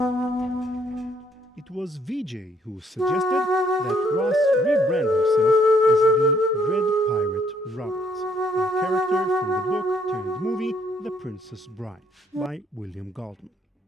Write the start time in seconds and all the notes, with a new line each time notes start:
Already playing: B3
2.99 F#4
3.90 G#4
4.05 A4
4.20 B4
4.31 D5
4.44 C#5
4.54 B4
4.65 D5
4.76 C#5
4.90 B4
5.03 A4
6.55 G#4
7.84 F#4
12.33 D4